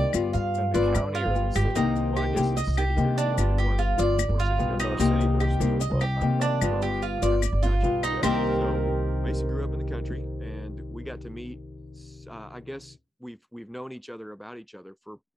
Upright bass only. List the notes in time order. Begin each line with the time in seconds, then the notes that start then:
0.14 G1
0.34 G2
0.75 G1
0.95 G2
1.25 G1
1.56 G1
1.76 C2
2.37 C2
2.67 C2
2.97 C3
3.38 G1
3.99 G1
4.29 G1
4.59 B1
5.00 C2
5.60 C2
5.91 C2
6.21 C3
6.62 G1
7.22 G1
7.53 G1
7.83 B1
8.23 C2